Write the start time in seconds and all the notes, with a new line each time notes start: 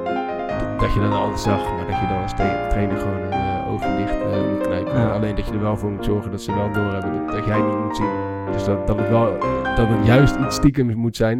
0.06 G#3 C4 F4 F5
0.16 G5
0.29 D#5
0.39 F5
0.49 G#1 D#5
0.79 C6
0.98 G#3 C4 F4
1.11 A#5
1.45 G#3 C4 F4 G#5
1.66 A#5
1.78 G#5
1.92 A#1 G5
2.40 G#3 D4 F4 F5
2.90 G#3 D4 F4
3.32 C2 G5
3.82 G3 C4 D#4 F5
4.09 D#5
4.21 C5
4.33 G3 C4 D#4 D5
4.61 C5
4.87 A#1 D5
5.47 A#3 F4
5.99 A#3 F4
6.49 D#2 A#4 A#5
6.74 F5 F6
7.02 A#3 D#4 G4
7.28 D#5 D#6
7.54 A#3 D#4 G4 C5 C6
7.90 A#5
8.01 G2 B4 B5
8.47 G3 D4 F4
8.98 G3 D4 F4
9.42 C2 C5 C6
9.65 G5 G6
9.92 G3 C4 D#4
10.17 F5 F6
10.42 G#1 G#3 C4 D#4 D#5 D#6